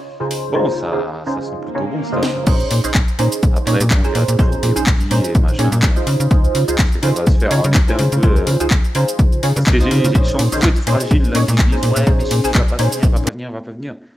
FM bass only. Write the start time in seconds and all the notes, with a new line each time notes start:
2.47 A#1
2.71 A#2
2.84 A#1
2.95 A#1
3.19 A#2
3.43 A#1
3.67 A#2
3.80 A#2
3.91 A#1
4.15 A#2
4.28 A#2
4.39 A#1
4.63 A#2
4.76 A#1
4.87 A#1
5.11 A#2
5.35 A#1
5.48 A#2
5.59 A#2
5.72 A#2
5.83 A#1
6.07 C#3
6.20 C#3
6.31 C#2
6.55 C#3
6.68 C#2
6.79 C#2
7.03 C#3
7.27 C#2
7.51 C#3
7.64 C#3
7.75 C#2
7.99 C#3
8.12 C#3
8.23 C#2
8.47 C#3
8.60 C#2
8.71 C#2
8.95 C#3
9.19 C#2
9.33 C#3
9.43 C#3
9.56 C#3
9.67 C#2
9.91 C#3
10.04 C#3
10.15 A#1
10.39 A#2
10.52 A#1
10.63 A#1
10.87 A#2
11.11 A#1
11.35 A#2
11.48 A#2
11.59 A#1
11.83 A#2
11.96 A#2
12.07 A#1
12.31 A#2
12.44 A#1
12.55 A#1
12.79 A#2
13.03 A#1
13.16 A#2